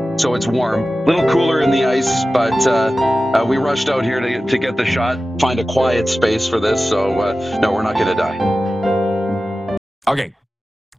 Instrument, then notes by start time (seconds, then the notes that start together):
grand piano
Already playing: A2 E3 G3 C#4 G4 C#5 E5 G5
0.35 G3
0.72 C#5
0.78 E3
1.17 C3 E5
1.21 G4 A#4
1.61 F5
1.66 G3
2.07 G5
2.11 C3
2.52 A5
2.56 G3
2.97 E5 G5 A#5
3.02 E4
3.48 G3
3.97 E4
4.44 G3
4.88 F2
5.35 F3
5.78 C4 G4 A4 C5
6.23 F3
6.66 C3 G4 A4 E5
7.10 F3 F5
7.52 A3 G5
7.95 F3 A5
8.40 G2 A#4 C5 G5
8.83 G3 A#4 C5 F5
9.29 G2
9.68 G3 D5